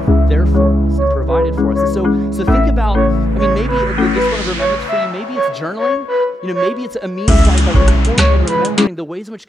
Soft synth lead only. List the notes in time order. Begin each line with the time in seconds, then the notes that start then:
0.07 E5
0.55 C#5
0.98 C#5
1.28 B4
1.75 C#5
2.48 E5
2.95 C#5
3.38 C#5
3.68 B4
4.15 B4
4.58 C#5
4.88 E5
5.35 C#5
5.78 C#5
6.08 B4
6.55 C#5
7.28 E5
7.75 C#5
8.18 C#5
8.48 B4